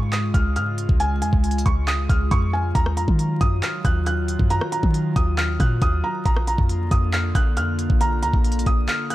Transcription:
Already playing: G#2 C#3 G#3 F4
0.12 D#6, clap, closed hi-hat
0.34 C#2 F6, kick, closed hi-hat
0.56 G#2 F6, closed hi-hat
0.78 closed hi-hat
0.89 C#2, kick
1.00 G#5, closed hi-hat
1.22 F2 G#5, closed hi-hat
1.33 C#2, kick
1.44 closed hi-hat
1.51 closed hi-hat
1.58 closed hi-hat
1.66 C#2 C#6, kick, closed hi-hat
1.88 D#6, clap, closed hi-hat
2.09 C#2 F6, kick, closed hi-hat
2.31 F2 C#6, kick, closed hi-hat
2.53 G#5
2.75 D#2 D#3 F#3 A#5, kick, closed hi-hat
2.86 cross-stick
2.97 F2 A#5, closed hi-hat
3.08 D#3, kick
3.19 closed hi-hat
3.41 F#2 D#6, kick, closed hi-hat
3.63 F6, clap, closed hi-hat
3.85 D#2 F#6, kick, closed hi-hat
4.06 F#6, closed hi-hat
4.28 closed hi-hat
4.39 F#2, kick
4.50 A#5, closed hi-hat
4.61 cross-stick
4.72 A#5, closed hi-hat
4.83 D#3, kick
4.94 closed hi-hat
5.16 D#2 D#6, kick, closed hi-hat
5.38 F6, clap, closed hi-hat
5.60 A#2 F#6, kick, closed hi-hat
5.82 D#2 D#6, kick, closed hi-hat
6.04 A#5
6.25 A#1 D3 A#3 A#5, kick, closed hi-hat
6.37 cross-stick
6.47 A#5, closed hi-hat
6.58 F2, kick
6.69 closed hi-hat
6.91 F2 D#6, kick, closed hi-hat
7.13 F6, clap, closed hi-hat
7.35 A#1 F#6, kick, closed hi-hat
7.57 F2 F6, closed hi-hat
7.79 closed hi-hat
7.90 A#1, kick
8.01 A#5, closed hi-hat
8.23 D2 A#5, closed hi-hat
8.34 A#1, kick
8.44 closed hi-hat
8.52 closed hi-hat
8.59 closed hi-hat
8.66 A#1 D#6, kick, closed hi-hat
8.88 F6, clap, closed hi-hat
9.10 F#6, closed hi-hat

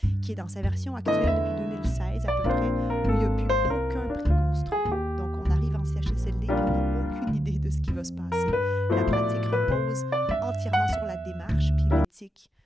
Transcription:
0.03 G2
0.63 F#2
1.06 D3 A3 B3 E4 D#5
1.24 E2 E5
1.84 B1
2.28 D5
2.44 A#1 A#3 C4 D4 F4
2.49 C5
2.90 A#4
3.04 G#1
3.09 A4
3.49 C5
3.65 C2
3.70 A#4
4.07 D4, muted upright bass stroke
4.25 D2
4.30 F4
4.67 muted upright bass stroke
4.72 G#4
4.85 D#2
4.92 G4
5.45 D2
6.06 A#1
6.48 G3 A#3 D4 F4
6.67 C2
7.09 muted upright bass stroke
7.27 D2
7.88 F2
8.32 A#4
8.48 G2
8.53 B4
8.89 B2 F3 A3 E4 C5
9.07 A2
9.13 D5
9.53 B4
9.68 C3 C5
10.12 D5
10.29 G2 E5
10.73 F#5
10.89 E2 E5
11.49 D2
11.91 G3 A#3 D4 E4

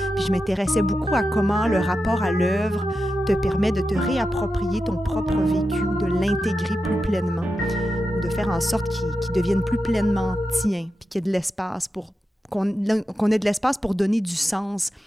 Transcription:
Already playing: G1 G4
0.47 G1
0.64 C2 D#4
1.07 G4
1.22 D#2
1.55 G#4
1.64 D#3 A3 D4 A4
1.80 F2
2.24 G#4
2.82 G4
2.95 C2
3.52 D2
3.95 F3 C4 D4 F4
4.11 G1
4.74 E4
5.13 D#4
5.26 C2 G3 A#3 D#4
5.72 F4
6.28 G4
6.42 F2 A4
6.83 D#3 A3 D4
7.42 F3 G#3 D4
7.58 A#1 F3 G#3 D4 A#4

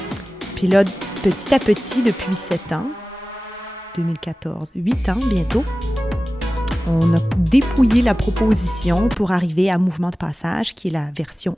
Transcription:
Already playing: G#1 F#3 E4 F#4 G#4, riser
0.11 D3 B3, kick, snare, shaker
0.26 closed hi-hat, shaker
0.41 B1, snare, open hi-hat, shaker
0.56 closed hi-hat, shaker
0.71 kick, snare, shaker
0.86 snare, closed hi-hat, shaker
1.01 B1 F#3 D4 B4, snare, open hi-hat, shaker
1.16 snare, closed hi-hat, shaker
1.31 F#3 D4 B4, kick, snare, shaker
1.46 snare, closed hi-hat, shaker
1.61 B1, snare, open hi-hat, shaker
1.76 snare, closed hi-hat, shaker
1.91 F#3 D4 B4, snare, shaker
2.06 snare, closed hi-hat, shaker
2.21 B1 F#3 D4 B4, open hi-hat, shaker
2.36 closed hi-hat, shaker
2.51 kick, snare
4.91 C#3 B3 A4, kick, crash, shaker
5.06 closed hi-hat, shaker
5.21 A1 C#5, open hi-hat, shaker
5.37 closed hi-hat, shaker
5.51 kick, snare, clap, shaker
5.66 B4, closed hi-hat, shaker
5.81 A1, open hi-hat, shaker
5.96 C#5, closed hi-hat, shaker
6.12 C#5, kick, shaker
6.26 closed hi-hat, shaker
6.41 A1 A3 C#4 E4 B4, open hi-hat, shaker
6.56 B4, closed hi-hat, shaker
6.71 A3 C#4 E4 B4, kick, snare, clap, shaker
6.86 closed hi-hat, shaker
7.01 A2 C#5, open hi-hat, shaker
7.17 closed hi-hat, shaker
7.31 E3 G#3 F#4, kick, shaker
7.46 closed hi-hat, shaker
7.61 G#1 G#3 E4 F#4 B4, open hi-hat, shaker
7.76 closed hi-hat, shaker
7.91 G#3 E4 F#4 B4, kick, snare, clap, shaker
8.06 G#4, closed hi-hat, shaker
8.21 G#1, open hi-hat, shaker
8.36 G#3 E4 F#4 G#4 B4, closed hi-hat, shaker
8.52 kick, shaker
8.66 B4, closed hi-hat, shaker
8.81 G#1, open hi-hat, shaker
8.96 C#5, closed hi-hat, shaker
9.11 G#3 E4 B4, kick, shaker

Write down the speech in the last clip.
Puis là, petit à petit, depuis sept ans, 2014, huit ans bientôt, on a dépouillé la proposition pour arriver à Mouvement de passage, qui est la version